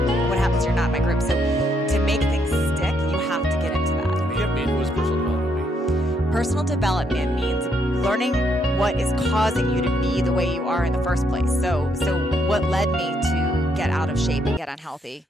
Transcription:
Already playing: analog synth pad F4
0.05 picked electric bass A#1, overdriven electric guitar A#2 F3, fm electric piano A#2 F4 A#4 C#5, analog synth pad A#3 C#4, lead electric guitar A#4
0.10 overdriven electric guitar A#3
0.37 picked electric bass A#1
0.53 fm electric piano F4 A#4 D#5
0.68 picked electric bass A#1
0.99 picked electric bass A#1
1.28 picked electric bass C#2, overdriven electric guitar C#3 G#3 C#4, analog synth pad C#3 D#4 G#4, fm electric piano C#3 D#4 G#4 C#5, lead electric guitar D#5
1.60 picked electric bass C#3, fm electric piano D#4 G#4 C#5
1.89 picked electric bass C#2, overdriven electric guitar C#3 G#3 C#4
2.21 picked electric bass C#2, lead electric guitar G#4
2.51 picked electric bass D#2, fm electric piano D#3 A#3 D#4 F#4 C#5, analog synth pad A#3 C#4 D#4 F#4, lead electric guitar A#4
2.82 picked electric bass D#2, lead electric guitar A#4
3.13 lead electric guitar C#5
3.43 picked electric bass D#2, lead electric guitar D#5
3.74 picked electric bass D#2, lead electric guitar C#5
4.05 picked electric bass F#2
4.35 picked electric bass A#1, lead electric guitar A#4
4.65 picked electric bass D2, fm electric piano A#3 D#4 F#4 C#5, lead electric guitar G#4
4.96 picked electric bass D#2, fm electric piano D#3 A#3 D#4 F#4 G#4, lead electric guitar F#4
5.27 picked electric bass D#2
5.88 picked electric bass D#2
6.19 picked electric bass D#2
6.50 picked electric bass F#2
6.80 picked electric bass A#1
7.10 picked electric bass B1, fm electric piano B2 B3 C#4 F#4 C5, analog synth pad B3 F#4, lead electric guitar G#4
7.18 fm electric piano C#5
7.42 lead electric guitar A#4
7.72 picked electric bass B1, lead electric guitar A#4
8.04 lead electric guitar C#5
8.33 picked electric bass B1, lead electric guitar D#5
8.64 picked electric bass B1, lead electric guitar C#5
8.95 picked electric bass B1
9.25 picked electric bass D#2, lead electric guitar A#4
9.55 picked electric bass A#1, fm electric piano C#3 B3 C#4 F#4 A#4, lead electric guitar B4
9.86 picked electric bass B1, fm electric piano B3 C#4 F#4 C#5, lead electric guitar C#5
10.17 picked electric bass B1
10.78 picked electric bass B1
11.09 picked electric bass B1
11.40 picked electric bass C#2
11.70 picked electric bass F1
12.00 picked electric bass D2, fm electric piano B3 C#4 F#4 C#5, lead electric guitar B4
12.31 picked electric bass D#2, analog synth pad C#3 A#3, fm electric piano D#3 A#3 D#4 F#4 C#5, lead electric guitar C#5
12.62 picked electric bass D#2, lead electric guitar C#5
12.94 lead electric guitar F5
13.23 picked electric bass D#2, lead electric guitar F#5
13.54 picked electric bass D#2
13.85 picked electric bass F#2
14.15 picked electric bass A#1
14.45 picked electric bass D2, fm electric piano A#3 D#4 F#4 D#5, lead electric guitar A#4

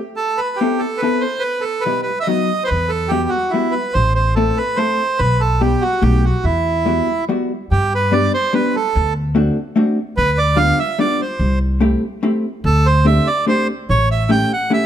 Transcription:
0.16 bandoneon A4
0.37 bandoneon B4
0.56 bandoneon G4
0.61 hollow-body jazz guitar B3 C4 E4 A4
0.78 bandoneon A4
0.97 bandoneon B4
1.02 hollow-body jazz guitar B3 C4 E4 A4
1.21 bandoneon C5
1.39 bandoneon B4
1.61 bandoneon A4
1.81 bandoneon B4
1.86 hollow-body jazz guitar B2 G3 B3 E4 G4
2.02 bandoneon B4
2.20 bandoneon D#5 E5
2.27 hollow-body jazz guitar F#3 B3 D#4 F#4
2.64 bandoneon B4 C5
2.71 upright bass E2
2.89 bandoneon A4
3.08 hollow-body jazz guitar G3 B3 E4 F#4, bandoneon G4
3.29 bandoneon F#4
3.50 hollow-body jazz guitar G3 B3 E4, bandoneon E4
3.55 hollow-body jazz guitar F#4
3.71 bandoneon B4
3.94 upright bass A1, bandoneon C5
4.15 bandoneon C5
4.35 hollow-body jazz guitar A3 C4 E4 A4, bandoneon A4
4.57 bandoneon B4
4.76 hollow-body jazz guitar A3 C4 E4 A4, bandoneon C5
5.19 upright bass B1, bandoneon B4
5.41 bandoneon A4
5.61 hollow-body jazz guitar G3 B3 E4 G4, bandoneon G4
5.81 bandoneon F#4
6.02 upright bass B1, hollow-body jazz guitar A3 B3 D#4 F#4, bandoneon G4
6.25 bandoneon F#4
6.44 upright bass E2, bandoneon E4
6.86 hollow-body jazz guitar G3 B3 E4 F#4
7.29 hollow-body jazz guitar G3 B3 E4 F#4
7.71 upright bass G2, bandoneon G4
7.95 bandoneon B4
8.12 hollow-body jazz guitar G3 B3 D4 G4, bandoneon D5
8.34 bandoneon C5
8.53 hollow-body jazz guitar G3 B3 D4 G4, bandoneon B4
8.76 bandoneon A4
8.95 upright bass D2
9.35 hollow-body jazz guitar A3 C4 D4 F#4
9.76 hollow-body jazz guitar A3 C4 D4 F#4
10.17 upright bass D2, bandoneon B4
10.38 bandoneon D5
10.56 hollow-body jazz guitar G3 B3 D4 F4, bandoneon F5
10.79 bandoneon E5
10.99 hollow-body jazz guitar G3 B3 D4 F4, bandoneon D5
11.21 bandoneon C5
11.39 upright bass C2
11.80 hollow-body jazz guitar A3 C4 E4 G4
12.23 hollow-body jazz guitar A3 C4 E4 G4
12.64 upright bass D2, bandoneon A4
12.86 bandoneon C5
13.05 hollow-body jazz guitar A3 C4 D4 G4, bandoneon E5
13.27 bandoneon D5
13.46 hollow-body jazz guitar A3 C4 D4 G4, bandoneon C5
13.89 upright bass A1, bandoneon C#5
14.11 bandoneon E5
14.29 hollow-body jazz guitar A3 C#4 E4 G4, bandoneon G5
14.53 bandoneon F#5
14.70 hollow-body jazz guitar A3 C#4 E4 G4, bandoneon E5

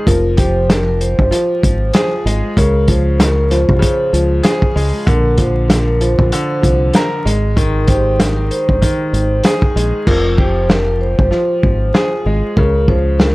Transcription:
0.07 fingered electric bass F1, grand piano F3, vibraphone A#4, kick, closed hi-hat
0.37 grand piano G4, vibraphone C5, kick, closed hi-hat
0.70 vibraphone A#4, snare, closed hi-hat
0.88 vibraphone A#4
1.01 vibraphone C5, closed hi-hat
1.19 fingered electric bass G1, kick
1.31 grand piano F3, snare, closed hi-hat
1.63 fingered electric bass G#1, kick, closed hi-hat
1.94 grand piano G#4, snare, closed hi-hat
2.25 fingered electric bass G#1, grand piano G#3, closed hi-hat
2.57 fingered electric bass C#2, grand piano C#3, vibraphone A#4, kick, closed hi-hat
2.88 grand piano F3, vibraphone C5, kick, closed hi-hat
3.20 vibraphone A#4, snare, closed hi-hat
3.39 vibraphone A#4
3.50 grand piano F3, vibraphone C5, snare, closed hi-hat
3.69 fingered electric bass C2, kick
3.79 grand piano C#3, kick, closed hi-hat
4.13 fingered electric bass C#2, grand piano F3, closed hi-hat
4.43 grand piano G#4, snare, closed hi-hat
4.62 kick
4.76 fingered electric bass C#2, grand piano G#3, open hi-hat
5.07 fingered electric bass A#1, grand piano D3, vibraphone A#4, kick, closed hi-hat
5.38 grand piano F3, vibraphone C5, kick, closed hi-hat
5.68 vibraphone A#4, snare, closed hi-hat
5.88 vibraphone A#4
6.01 grand piano F3, vibraphone C5, closed hi-hat
6.19 fingered electric bass A#1, kick
6.32 grand piano D3, closed hi-hat
6.62 fingered electric bass C2, grand piano F3, kick, closed hi-hat
6.93 grand piano A#4, snare, closed hi-hat
7.25 fingered electric bass G#1, grand piano G#3, closed hi-hat
7.56 grand piano D#3, vibraphone A#4, kick, closed hi-hat
7.87 grand piano G4, vibraphone C5, kick, closed hi-hat
8.20 snare, closed hi-hat
8.37 vibraphone A#4
8.51 vibraphone C5, closed hi-hat
8.69 fingered electric bass G1, kick
8.82 grand piano D#3, kick, closed hi-hat
9.13 fingered electric bass G#1, closed hi-hat
9.44 grand piano G#4, snare, closed hi-hat
9.62 kick
9.76 fingered electric bass A#1, grand piano G#3, closed hi-hat
10.07 fingered electric bass F1, grand piano F3, vibraphone A#4, kick, crash
10.37 grand piano G4, vibraphone C5, kick
10.70 vibraphone A#4, snare
10.88 vibraphone A#4
11.01 vibraphone C5
11.19 fingered electric bass G1, kick
11.31 grand piano F3, snare
11.63 fingered electric bass G#1, kick
11.94 grand piano G#4, snare
12.26 fingered electric bass G#1, grand piano G#3
12.57 fingered electric bass C#2, grand piano C#3, vibraphone A#4, kick
12.88 grand piano F3, vibraphone C5, kick
13.19 vibraphone A#4, snare

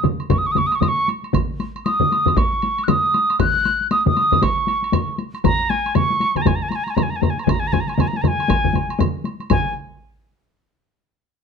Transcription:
0.04 taiko low-mid, taiko mid, taiko high, high woodblock
0.19 taiko high, high woodblock
0.30 piccolo C#6, taiko, taiko low-mid, taiko mid, taiko high, high woodblock
0.38 piccolo D#6
0.45 piccolo C#6, taiko high
0.52 piccolo D#6, taiko mid
0.56 piccolo C#6, taiko low-mid, taiko high, high woodblock
0.67 piccolo D#6
0.71 piccolo C#6, taiko high, high woodblock
0.80 piccolo D#6, taiko low-mid, taiko mid, taiko high, high woodblock
0.88 piccolo C#6
0.97 taiko high
1.08 taiko high, high woodblock
1.23 taiko high, high woodblock
1.33 taiko, taiko low-mid, taiko mid, taiko high, high woodblock
1.49 taiko high
1.60 taiko high, high woodblock
1.75 taiko high, high woodblock
1.85 piccolo D#6, taiko high, high woodblock
2.00 taiko low-mid, taiko mid, taiko high
2.12 taiko high, high woodblock
2.26 taiko low-mid, taiko mid, taiko high, high woodblock
2.37 piccolo C#6, taiko, taiko high, high woodblock
2.53 taiko high
2.62 taiko high, high woodblock
2.78 taiko high, high woodblock
2.84 piccolo F#6
2.88 piccolo D#6, taiko low-mid, taiko mid, taiko high, high woodblock
3.04 taiko high
3.14 taiko high, high woodblock
3.30 taiko high, high woodblock
3.40 piccolo F#6, taiko, taiko low-mid, taiko mid, taiko high, high woodblock
3.56 taiko high
3.65 taiko high, high woodblock
3.81 taiko high
3.91 piccolo D#6, taiko high, high woodblock
4.06 piccolo D#6, taiko low-mid, taiko mid, taiko high
4.17 taiko high, high woodblock
4.32 taiko low-mid, taiko mid, taiko high, high woodblock
4.42 piccolo C#6, taiko, taiko high, high woodblock
4.57 taiko high
4.67 taiko high, high woodblock
4.82 taiko high, high woodblock
4.92 taiko low-mid, taiko mid, taiko high, high woodblock
5.08 taiko high
5.18 taiko high, high woodblock
5.34 taiko high, high woodblock
5.44 piccolo A#5, taiko, taiko low-mid, taiko mid, taiko high, high woodblock
5.60 taiko high
5.70 piccolo G#5, taiko high, high woodblock
5.86 taiko high, high woodblock
5.95 piccolo C#6, taiko low-mid, taiko mid, taiko high, high woodblock
6.10 taiko high
6.20 taiko high, high woodblock
6.36 piccolo G#5, taiko low-mid, taiko mid, taiko high, high woodblock
6.42 piccolo A#5, taiko mid
6.46 piccolo G#5, taiko, taiko low-mid, taiko high, high woodblock
6.55 piccolo A#5
6.61 piccolo G#5, taiko high
6.69 piccolo A#5, taiko high, high woodblock
6.75 piccolo G#5
6.84 piccolo A#5, taiko high, high woodblock
6.90 piccolo G#5
6.95 piccolo A#5, taiko low-mid, taiko mid, taiko high, high woodblock
7.03 piccolo G#5
7.10 piccolo A#5, taiko high
7.16 piccolo G#5
7.21 piccolo A#5, taiko low-mid, taiko mid, taiko high, high woodblock
7.30 piccolo G#5
7.37 piccolo A#5, taiko high, high woodblock
7.44 piccolo G#5, taiko, taiko low-mid, taiko mid, taiko high
7.49 piccolo A#5, high woodblock
7.60 piccolo G#5, taiko high
7.67 piccolo A#5
7.73 piccolo G#5, taiko low-mid, taiko mid, taiko high, high woodblock
7.80 piccolo A#5
7.88 piccolo G#5, taiko high, high woodblock
7.94 piccolo A#5, taiko mid, taiko high
7.99 piccolo G#5, taiko low-mid, high woodblock
8.08 piccolo A#5
8.13 piccolo G#5, taiko high
8.22 piccolo A#5, taiko low-mid, taiko mid, taiko high, high woodblock
8.28 piccolo G#5
8.39 taiko high, high woodblock
8.48 taiko, taiko low-mid, taiko mid, taiko high, high woodblock
8.63 taiko low-mid, taiko mid, taiko high
8.73 taiko low-mid, taiko mid, taiko high, high woodblock
8.89 taiko high, high woodblock
8.99 taiko low-mid, taiko mid, taiko high, high woodblock
9.24 taiko high, high woodblock
9.40 taiko high, high woodblock
9.50 piccolo G#5, taiko, taiko low-mid, taiko mid, taiko high, high woodblock

